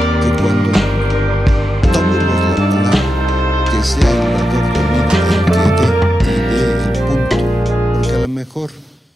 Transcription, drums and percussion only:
0.01 ride soft
0.38 ride soft
0.74 snare loud
0.74 clap loud
0.74 ride medium
1.10 ride soft
1.47 kick medium
1.47 ride medium
1.83 kick loud
1.83 ride medium
2.20 ride soft
2.57 ride soft
2.92 snare loud
2.92 clap medium
2.92 ride medium
3.28 ride soft
3.66 ride medium
4.01 kick loud
4.01 ride medium
4.38 ride soft
4.75 ride medium
5.11 snare medium
5.11 clap loud
5.30 snare medium
5.47 high tom medium
5.65 mid tom medium
5.83 mid tom medium
6.02 floor tom medium
6.20 kick loud
6.20 crash medium
6.57 closed hi-hat soft
6.94 closed hi-hat medium
7.30 cross-stick medium
7.30 closed hi-hat medium
7.65 closed hi-hat soft
8.03 closed hi-hat medium

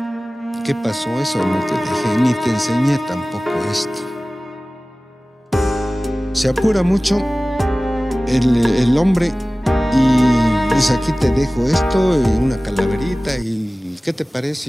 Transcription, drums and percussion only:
5.53 kick medium
5.53 closed hi-hat medium
5.53 crash medium
6.04 closed hi-hat medium
6.56 cross-stick medium
6.56 closed hi-hat medium
7.08 closed hi-hat medium
7.59 kick medium
7.59 closed hi-hat medium
8.11 closed hi-hat medium
8.63 cross-stick medium
8.63 closed hi-hat medium
9.15 closed hi-hat medium
9.40 closed hi-hat soft
9.66 kick medium
9.66 closed hi-hat medium
10.18 closed hi-hat medium
10.70 cross-stick medium
10.70 closed hi-hat medium
11.22 kick medium
11.22 closed hi-hat medium
11.73 kick medium
11.73 closed hi-hat medium
12.25 kick medium
12.25 closed hi-hat medium
12.76 cross-stick medium
12.76 closed hi-hat medium
13.29 closed hi-hat medium

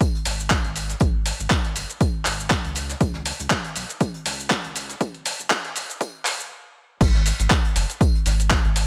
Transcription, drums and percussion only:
0.01 kick loud
0.01 closed hi-hat medium
0.01 tambourine medium
0.01 cabasa soft
0.15 closed hi-hat soft
0.25 snare soft
0.25 open hi-hat loud
0.25 tambourine medium
0.25 cabasa medium
0.40 cabasa soft
0.50 kick loud
0.50 snare loud
0.50 clap loud
0.50 closed hi-hat medium
0.50 tambourine medium
0.50 cabasa soft
0.65 closed hi-hat soft
0.76 open hi-hat medium
0.76 tambourine medium
0.76 cabasa medium
0.90 snare soft
0.90 closed hi-hat medium
0.90 cabasa soft
1.00 kick loud
1.00 closed hi-hat medium
1.00 tambourine medium
1.00 cabasa soft
1.26 open hi-hat loud
1.26 tambourine medium
1.26 cabasa medium
1.40 cabasa soft
1.50 kick loud
1.50 snare loud
1.50 clap loud
1.50 closed hi-hat medium
1.50 tambourine medium
1.50 cabasa soft
1.64 snare soft
1.64 closed hi-hat medium
1.75 open hi-hat medium
1.75 tambourine medium
1.75 cabasa medium
1.90 closed hi-hat soft
1.90 cabasa soft
2.01 kick loud
2.01 closed hi-hat medium
2.01 tambourine medium
2.01 cabasa soft
2.25 snare soft
2.25 clap medium
2.25 open hi-hat loud
2.25 tambourine medium
2.25 cabasa medium
2.40 cabasa soft
2.50 kick loud
2.50 snare loud
2.50 clap loud
2.50 closed hi-hat medium
2.50 tambourine medium
2.50 cabasa soft
2.65 closed hi-hat soft
2.75 open hi-hat loud
2.75 tambourine medium
2.75 cabasa medium
2.90 snare soft
2.90 closed hi-hat medium
2.90 cabasa soft
3.00 kick loud
3.00 closed hi-hat medium
3.00 tambourine medium
3.00 cabasa soft
3.14 snare soft
3.25 open hi-hat loud
3.25 tambourine medium
3.25 cabasa medium
3.39 closed hi-hat soft
3.39 cabasa soft
3.50 kick loud
3.50 snare loud
3.50 clap loud
3.50 closed hi-hat medium
3.50 tambourine medium
3.50 cabasa soft
3.64 closed hi-hat medium
3.64 closed hi-hat soft
3.75 open hi-hat medium
3.75 tambourine medium
3.75 cabasa medium
3.89 closed hi-hat soft
3.89 cabasa soft
4.01 kick loud
4.01 closed hi-hat medium
4.01 tambourine medium
4.01 cabasa soft
4.14 closed hi-hat soft
4.26 snare soft
4.26 open hi-hat loud
4.26 tambourine medium
4.26 cabasa medium
4.40 cabasa soft
4.50 kick loud
4.50 snare loud
4.50 clap loud
4.50 closed hi-hat medium
4.50 tambourine medium
4.50 cabasa soft
4.64 closed hi-hat soft
4.75 open hi-hat medium
4.75 tambourine medium
4.75 cabasa medium
4.89 snare soft
4.89 closed hi-hat soft
4.89 cabasa soft
5.01 kick loud
5.01 closed hi-hat medium
5.01 tambourine medium
5.01 cabasa soft
5.14 closed hi-hat soft
5.25 open hi-hat loud
5.25 tambourine medium
5.25 cabasa medium
5.39 closed hi-hat soft
5.39 cabasa soft
5.50 kick loud
5.50 snare loud
5.50 clap loud
5.50 closed hi-hat medium
5.50 tambourine medium
5.50 cabasa soft
5.65 snare soft
5.65 closed hi-hat medium
5.76 open hi-hat medium
5.76 tambourine medium
5.76 cabasa medium
5.90 closed hi-hat soft
5.90 cabasa soft
6.01 kick loud
6.01 closed hi-hat medium
6.01 tambourine medium
6.01 cabasa soft
6.25 snare soft
6.25 clap medium
6.25 open hi-hat loud
6.25 tambourine medium
6.25 cabasa medium
6.40 cabasa soft
7.01 kick loud
7.01 closed hi-hat medium
7.01 crash loud
7.01 tambourine medium
7.01 cabasa soft
7.15 snare soft
7.26 open hi-hat loud
7.26 tambourine medium
7.26 cabasa medium
7.40 closed hi-hat medium
7.40 closed hi-hat soft
7.40 cabasa soft
7.50 kick loud
7.50 snare loud
7.50 clap loud
7.50 closed hi-hat medium
7.50 tambourine medium
7.50 cabasa soft
7.65 closed hi-hat soft
7.76 open hi-hat loud
7.76 tambourine medium
7.76 cabasa medium
7.90 closed hi-hat medium
7.90 cabasa soft
8.01 kick loud
8.01 closed hi-hat medium
8.01 tambourine medium
8.01 cabasa soft
8.15 closed hi-hat soft
8.26 snare soft
8.26 open hi-hat loud
8.26 tambourine medium
8.26 cabasa medium
8.40 closed hi-hat medium
8.40 cabasa soft
8.50 kick loud
8.50 snare loud
8.50 clap loud
8.50 closed hi-hat medium
8.50 tambourine medium
8.50 cabasa soft
8.64 closed hi-hat soft
8.76 open hi-hat loud
8.76 tambourine medium
8.76 cabasa medium

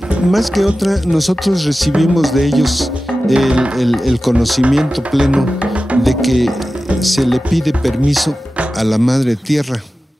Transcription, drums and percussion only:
0.02 djembe tone loud
0.10 bombo low loud
0.10 cowbell medium
0.10 djembe tone medium
0.10 djembe bass medium
0.10 shekere medium
0.17 djembe tone medium
0.23 bombo rim soft
0.23 djembe tone medium
0.38 cowbell soft
0.38 djembe tone loud
0.45 djembe tone medium
0.52 bombo rim medium
0.52 cowbell medium
0.52 djembe slap medium
0.52 djembe tone medium
0.52 shekere soft
0.59 djembe tone medium
0.67 djembe bass medium
0.67 shekere medium
0.82 bombo rim soft
0.82 cowbell medium
0.96 bombo rim soft
0.96 bombo low loud
0.96 shekere soft
1.10 cowbell medium
1.10 djembe bass medium
1.10 shekere soft
1.24 djembe bass medium
1.24 shekere soft
1.38 bombo rim medium
1.38 cowbell soft
1.38 djembe bass medium
1.53 cowbell medium
1.53 djembe slap medium
1.53 shekere soft
1.67 djembe slap medium
1.81 bombo low loud
1.81 cowbell medium
1.81 djembe slap soft
1.81 djembe bass medium
1.81 shekere medium
1.95 djembe slap medium
1.95 djembe slap soft
2.09 cowbell soft
2.09 djembe tone medium
2.24 bombo rim medium
2.24 cowbell medium
2.24 djembe slap medium
2.24 djembe tone medium
2.38 djembe bass medium
2.38 shekere medium
2.53 cowbell medium
2.53 shekere soft
2.65 bombo low loud
2.65 djembe slap medium
2.79 cowbell soft
2.79 djembe slap medium
2.79 djembe tone medium
2.94 bombo rim soft
2.94 djembe bass medium
2.94 shekere soft
3.09 bombo rim medium
3.09 cowbell medium
3.09 shekere soft
3.23 bombo rim soft
3.23 cowbell medium
3.36 djembe slap loud
3.36 djembe slap medium
3.36 djembe tone medium
3.43 djembe slap medium
3.50 bombo low loud
3.50 cowbell medium
3.50 djembe slap medium
3.50 djembe slap soft
3.50 djembe bass medium
3.50 shekere medium
3.57 djembe slap loud
3.65 djembe slap soft
3.65 djembe slap medium
3.72 djembe slap medium
3.79 cowbell soft
3.93 bombo rim medium
3.93 cowbell medium
3.93 djembe slap medium
3.93 djembe tone medium
4.07 djembe bass medium
4.07 shekere medium
4.21 cowbell soft
4.21 djembe slap soft
4.21 shekere soft
4.35 bombo low loud
4.35 djembe tone loud
4.49 cowbell medium
4.49 djembe slap medium
4.49 djembe tone medium
4.63 bombo rim soft
4.63 djembe slap medium
4.63 djembe bass medium
4.63 shekere medium
4.77 bombo rim medium
4.77 cowbell medium
4.77 djembe slap medium
4.77 shekere soft
4.91 bombo rim soft
4.91 cowbell medium
4.91 djembe tone loud
5.05 djembe slap medium
5.05 djembe tone medium
5.19 bombo low loud
5.19 cowbell medium
5.19 djembe slap medium
5.19 djembe slap soft
5.19 djembe bass medium
5.19 shekere medium
5.33 djembe slap medium
5.47 cowbell medium
5.47 djembe tone loud
5.62 bombo rim medium
5.62 cowbell soft
5.62 djembe slap medium
5.62 djembe tone medium
5.75 djembe slap medium
5.75 djembe bass medium
5.75 shekere medium
5.90 cowbell medium
5.90 djembe slap medium
5.90 djembe slap soft
5.90 shekere soft
6.04 bombo low loud
6.18 cowbell medium
6.18 djembe slap medium
6.18 djembe tone medium
6.32 djembe bass medium
6.32 shekere medium
6.47 bombo rim medium
6.47 cowbell soft
6.47 shekere soft
6.60 bombo rim soft
6.60 cowbell medium
6.60 djembe tone medium
6.75 djembe slap medium
6.75 djembe tone medium
6.89 bombo low loud
6.89 cowbell medium
6.89 djembe slap soft
6.89 djembe tone loud
6.89 djembe bass medium
6.89 shekere medium
7.04 djembe slap soft
7.18 cowbell medium
7.18 djembe tone loud
7.18 shekere soft
7.32 bombo rim medium
7.32 cowbell medium
7.32 djembe slap medium
7.32 djembe tone medium
7.45 bombo rim soft
7.45 djembe tone loud
7.45 djembe bass medium
7.45 shekere medium
7.61 cowbell medium
7.61 djembe slap soft
7.74 bombo low loud
7.74 djembe tone loud
7.74 shekere soft
7.88 cowbell medium
7.88 djembe slap medium
7.88 djembe tone medium
8.03 bombo rim soft
8.03 djembe bass medium
8.03 shekere medium
8.16 bombo rim medium
8.16 cowbell soft
8.16 djembe slap loud
8.16 shekere soft
8.31 cowbell medium
8.45 djembe slap medium
8.45 djembe tone medium
8.58 bombo low medium
8.58 cowbell medium
8.58 djembe slap loud
8.58 djembe bass medium
8.58 shekere loud

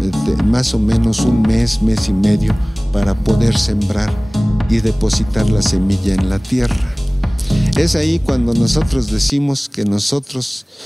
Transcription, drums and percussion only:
0.13 open hi-hat medium
0.39 kick loud
0.66 open hi-hat medium
0.92 kick loud
1.18 open hi-hat medium
1.45 kick loud
1.59 open hi-hat soft
1.71 open hi-hat medium
1.97 kick loud
2.24 open hi-hat medium
2.50 kick loud
2.76 open hi-hat medium
3.02 kick loud
3.29 open hi-hat medium
3.55 kick loud
3.81 open hi-hat medium
4.08 kick loud
4.34 open hi-hat medium
4.60 kick loud
4.87 open hi-hat medium
5.13 kick loud
5.39 open hi-hat medium
5.66 kick loud
5.92 open hi-hat medium
6.18 kick loud
6.45 open hi-hat medium
6.71 kick loud
6.97 open hi-hat medium
7.24 kick loud
7.50 open hi-hat medium
7.76 kick loud
8.03 open hi-hat medium
8.29 kick loud
8.55 open hi-hat medium
8.81 kick loud
9.08 open hi-hat medium

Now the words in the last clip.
más o menos un mes, mes y medio para poder sembrar y depositar la semilla en la tierra. Es ahí cuando nosotros decimos que nosotros